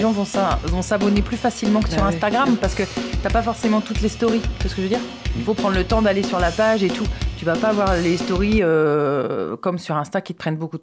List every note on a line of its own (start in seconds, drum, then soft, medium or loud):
0.02 crash medium
0.34 snare loud
0.34 crash medium
0.51 kick medium
0.68 kick loud
0.68 crash medium
1.01 snare loud
1.01 crash medium
1.16 kick loud
1.32 crash medium
1.65 snare loud
1.65 crash medium
1.82 kick medium
1.98 kick loud
1.98 crash medium
2.31 snare medium
2.47 snare medium
2.64 kick loud
2.64 crash loud
2.64 crash medium
2.96 snare loud
2.96 crash medium
3.13 kick medium
3.30 kick loud
3.30 crash medium
3.63 snare loud
3.63 crash medium
3.95 kick loud
3.95 crash medium
4.28 snare loud
4.28 crash medium
4.44 kick medium
4.60 kick loud
4.60 crash medium
4.93 snare loud
4.93 crash medium
5.25 kick loud
5.25 crash medium
5.58 snare loud
5.58 crash medium
5.74 kick medium
5.90 kick loud
5.90 crash medium
6.23 snare loud
6.23 crash medium
6.39 kick loud
6.39 crash loud
6.56 crash medium
6.89 snare loud
6.89 crash medium
7.05 kick medium
7.21 kick loud
7.21 crash medium
7.54 snare loud
7.54 crash medium
7.71 snare medium
7.87 kick loud
7.87 crash loud
7.87 crash medium
8.20 snare loud
8.20 crash medium
8.36 kick medium
8.52 kick loud
8.52 crash medium